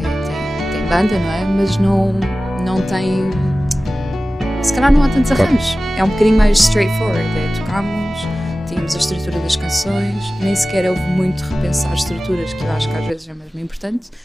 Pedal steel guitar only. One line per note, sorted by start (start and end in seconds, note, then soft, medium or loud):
0.05 0.30 E4 medium
0.05 2.21 A4 medium
0.05 2.22 D5 medium
0.30 2.20 F#4 medium
2.22 4.38 F#4 medium
2.22 2.48 A4 medium
2.22 4.39 D5 medium
2.48 4.39 B4 medium
4.41 4.66 F#4 medium
4.41 8.74 A4 medium
4.41 4.63 D5 medium
4.63 8.74 E4 medium
4.63 8.75 C#5 medium
8.77 9.02 E4 medium
8.77 13.10 A4 medium
8.77 8.99 C#5 medium
8.99 13.10 F#4 medium
8.99 13.10 D5 medium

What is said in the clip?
Tem, tem banda, não é? Mas não, não tem. Se calhar não há tantos Claro. arranjos. É um bocadinho mais straightforward. É tocámos, tínhamos a estrutura das canções, nem sequer houve muito repensar estruturas, que eu acho que às vezes é mesmo importante.